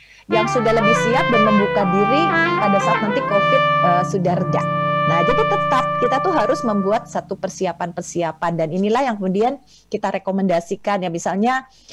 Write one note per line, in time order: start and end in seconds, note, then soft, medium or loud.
0.32 1.31 D2 medium
0.32 0.44 F4 medium
0.44 0.59 G4 medium
0.58 0.83 A4 medium
0.82 1.37 F3 soft
0.82 3.82 A3 soft
0.82 1.83 D4 soft
0.82 0.97 D5 medium
0.96 1.12 B4 medium
1.10 1.32 C5 medium
1.32 2.37 D2 medium
1.32 1.47 D5 medium
1.46 1.60 C5 medium
1.58 1.83 B4 medium
1.81 2.37 G3 soft
1.81 2.38 B3 soft
1.81 2.82 D4 soft
1.81 2.32 G4 medium
2.31 3.37 C2 medium
2.31 2.47 E4 loud
2.46 2.60 F4 medium
2.58 2.82 G4 medium
2.81 3.37 E3 soft
2.81 5.82 C4 soft
2.81 3.82 D4 soft
2.81 2.96 C5 medium
2.95 3.10 A4 medium
3.08 3.20 B4 medium
3.19 3.30 C5 medium
3.29 4.23 D2 medium
3.29 4.08 D5 medium
3.81 4.29 F3 soft
3.81 4.32 A3 soft
3.81 4.35 D4 soft
4.24 8.14 D2 soft
4.24 8.17 A2 soft
4.30 8.12 F3 soft
4.30 7.77 A3 soft
4.30 7.06 D5 medium
4.35 7.78 D4 soft
4.35 7.80 A4 soft